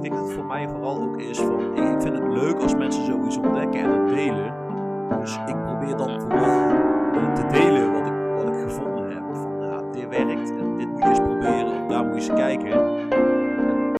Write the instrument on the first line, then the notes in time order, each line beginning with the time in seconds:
felt piano
Already playing: G2 D3 F3 A#3
0.11 G2
0.54 D3
0.97 A#3
1.37 G2 A#3 F4
1.77 D#3 C4 D#4
2.22 G3
2.62 F2 A3 D4
3.06 C3
3.44 F2 A3 C4
3.84 G2 D4 G4
4.28 D3
4.69 G3
5.11 A2
5.51 E3
5.93 A3
6.31 D2 D4 F#4
6.36 G4
6.43 D4 F#4
6.70 C4 D#4
6.75 C3
7.14 D3 A#3 D4
7.54 D4 G4
7.58 G2
7.99 D3
8.42 A#3
8.85 G2
9.29 D3
10.15 A#2 A#3 D4 F4 A#4
10.60 F3 A#3 D4
11.02 F3 A#3 D4 G4 G5
11.44 D#2 F4 A#4 F5
11.89 G3 A#3 D#4
12.30 G3 A#3 D#4 D#5
12.71 A#2 F4 D5
12.76 D4
13.12 C4 C5
13.16 A#3 D4 F4
13.58 A#3 C4 D4